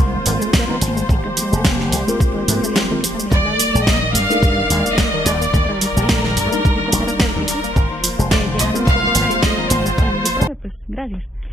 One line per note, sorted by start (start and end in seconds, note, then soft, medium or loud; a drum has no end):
0.00 0.18 C2 medium
0.00 0.65 G#3 medium
0.00 3.27 A#3 medium
0.00 0.65 C4 medium
0.00 0.65 F4 medium
0.00 1.07 F4 medium
0.00 0.66 A#4 medium
0.00 3.27 C5 medium
0.13 0.23 D#3 medium
0.26 0.36 G#1 medium
0.26 0.37 F3 medium
0.26 open hi-hat loud
0.26 shaker medium
0.41 0.48 G#3 loud
0.41 shaker soft
0.53 0.61 F3 medium
0.53 kick loud
0.53 snare loud
0.53 shaker soft
0.69 0.78 D#3 loud
0.69 0.77 G#3 medium
0.69 0.77 C4 medium
0.69 0.77 F4 medium
0.69 0.77 A#4 medium
0.81 1.01 G#1 medium
0.81 0.89 F3 medium
0.81 open hi-hat loud
0.81 shaker medium
0.97 1.06 G#3 medium
0.97 shaker soft
1.08 1.19 G#1 loud
1.08 1.17 C3 medium
1.08 3.29 G4 medium
1.08 kick loud
1.08 shaker soft
1.24 1.34 D#3 medium
1.37 1.48 F3 medium
1.37 open hi-hat loud
1.37 shaker medium
1.52 1.93 F1 medium
1.52 1.58 G#3 loud
1.52 shaker soft
1.65 1.69 C3 medium
1.65 kick loud
1.65 snare loud
1.65 shaker soft
1.80 1.90 D#3 medium
1.80 snare soft
1.92 2.03 C2 loud
1.92 2.00 F3 medium
1.92 open hi-hat loud
1.92 shaker medium
2.07 2.87 G#3 medium
2.07 2.17 G#3 loud
2.07 2.87 C4 medium
2.07 2.88 F4 medium
2.07 2.88 A#4 medium
2.07 shaker soft
2.20 2.28 C3 medium
2.20 kick loud
2.20 shaker soft
2.36 2.45 D#3 medium
2.48 2.58 G#2 loud
2.48 2.60 F3 medium
2.48 open hi-hat loud
2.48 shaker medium
2.63 2.70 G#3 loud
2.63 shaker soft
2.76 2.83 F3 medium
2.76 snare loud
2.76 shaker soft
2.91 3.00 D#3 loud
2.91 2.99 G#3 medium
2.91 2.99 C4 medium
2.91 2.99 F4 medium
2.91 2.99 A#4 medium
3.03 3.11 F3 medium
3.03 open hi-hat loud
3.03 shaker medium
3.19 3.28 G#3 medium
3.19 shaker soft
3.31 3.42 D#2 loud
3.31 3.39 D3 medium
3.31 7.72 D#3 medium
3.31 7.72 G3 medium
3.31 3.83 D5 loud
3.31 7.72 D5 medium
3.31 kick loud
3.31 shaker soft
3.46 3.56 D#3 medium
3.59 3.71 G3 medium
3.59 open hi-hat loud
3.59 shaker medium
3.74 4.16 A#1 medium
3.74 3.81 A#3 loud
3.74 shaker soft
3.87 3.92 D3 medium
3.87 4.15 D#5 loud
3.87 kick loud
3.87 snare loud
3.87 shaker soft
4.02 4.12 D#3 medium
4.14 4.25 G2 loud
4.14 4.22 G3 medium
4.14 4.94 F5 loud
4.14 open hi-hat loud
4.14 shaker medium
4.29 5.09 G3 medium
4.29 4.39 A#3 loud
4.29 5.10 D4 medium
4.29 5.10 D#4 medium
4.29 5.11 A#4 medium
4.29 shaker soft
4.43 4.62 G2 medium
4.43 4.50 D3 medium
4.43 kick loud
4.43 shaker soft
4.58 4.67 D#3 medium
4.70 4.80 D#2 medium
4.70 4.82 G3 medium
4.70 open hi-hat loud
4.70 shaker medium
4.86 4.92 A#3 loud
4.86 shaker soft
4.97 5.09 A#3 medium
4.97 5.25 D#5 loud
4.97 kick loud
4.97 snare loud
4.97 shaker soft
5.13 5.23 D#3 loud
5.13 5.21 G3 medium
5.13 5.21 D4 medium
5.13 5.21 D#4 medium
5.13 5.22 A#4 medium
5.25 5.45 D#2 loud
5.25 5.33 G3 medium
5.25 5.81 D5 loud
5.25 open hi-hat loud
5.25 shaker medium
5.41 5.51 A#3 medium
5.41 shaker soft
5.54 5.64 D#2 loud
5.54 5.61 D3 medium
5.54 kick loud
5.54 shaker soft
5.69 5.78 D#3 medium
5.80 5.93 G3 medium
5.80 7.47 A#4 loud
5.80 open hi-hat loud
5.80 shaker medium
5.97 6.38 A#1 medium
5.97 6.03 A#3 loud
5.97 shaker soft
6.09 6.14 D3 medium
6.09 kick loud
6.09 snare loud
6.09 shaker soft
6.24 6.34 D#3 medium
6.24 snare soft
6.37 6.47 G2 loud
6.37 6.44 G3 medium
6.37 open hi-hat loud
6.37 shaker medium
6.52 7.32 G3 medium
6.52 6.61 A#3 loud
6.52 7.32 D4 medium
6.52 7.32 D#4 medium
6.52 7.33 A#4 medium
6.52 shaker soft
6.64 6.72 D3 medium
6.64 kick loud
6.64 shaker soft
6.80 6.89 D#3 medium
6.92 7.03 A#1 loud
6.92 7.04 G3 medium
6.92 open hi-hat loud
6.92 shaker medium
7.08 7.14 A#3 loud
7.08 shaker soft
7.20 7.32 A#3 medium
7.20 kick loud
7.20 snare loud
7.20 shaker soft
7.36 7.44 D#2 loud
7.36 7.45 D#3 loud
7.36 7.43 G3 medium
7.36 7.44 D4 medium
7.36 7.44 D#4 medium
7.36 7.44 A#4 medium
7.48 7.56 G3 medium
7.48 8.00 A#4 medium
7.48 open hi-hat loud
7.48 shaker medium
7.64 7.73 A#3 medium
7.64 shaker soft
7.76 7.86 G#1 loud
7.76 7.84 C3 medium
7.76 10.47 A#3 medium
7.76 10.47 F4 medium
7.76 10.47 C5 medium
7.76 kick loud
7.76 shaker soft
7.91 8.01 D#3 medium
8.04 8.15 F3 medium
8.04 open hi-hat loud
8.04 shaker medium
8.19 8.61 F1 medium
8.19 8.25 G#3 loud
8.19 shaker soft
8.31 8.36 C3 medium
8.31 8.44 D5 loud
8.31 kick loud
8.31 snare loud
8.31 shaker soft
8.47 8.56 D#3 medium
8.59 8.69 C2 loud
8.59 8.67 F3 medium
8.59 8.72 D#5 loud
8.59 open hi-hat loud
8.59 shaker medium
8.73 9.54 G#3 medium
8.73 8.84 G#3 loud
8.73 9.54 C4 medium
8.73 9.54 F4 medium
8.73 9.55 A#4 medium
8.73 shaker soft
8.87 9.07 C2 medium
8.87 8.94 C3 medium
8.87 9.39 F5 loud
8.87 kick loud
8.87 shaker soft
9.02 9.11 D#3 medium
9.14 9.25 G#1 medium
9.14 9.26 F3 medium
9.14 open hi-hat loud
9.14 shaker medium
9.30 9.36 G#3 loud
9.30 shaker soft
9.42 9.54 G#3 medium
9.42 9.70 D#5 loud
9.42 kick loud
9.42 snare loud
9.42 shaker soft
9.57 9.67 D#3 loud
9.57 9.65 G#3 medium
9.57 9.66 C4 medium
9.57 9.66 F4 medium
9.57 9.66 A#4 medium
9.69 9.90 G#1 loud
9.69 9.78 F3 medium
9.69 10.47 C5 medium
9.69 open hi-hat loud
9.69 shaker medium
9.86 9.95 G#3 medium
9.86 shaker soft
9.98 10.08 G#1 loud
9.98 10.06 C3 medium
9.98 kick loud
9.98 shaker soft
10.13 10.23 D#3 medium
10.25 10.37 F3 medium
10.25 open hi-hat loud
10.25 shaker medium
10.41 10.47 F1 medium
10.41 10.47 G#3 loud
10.41 shaker soft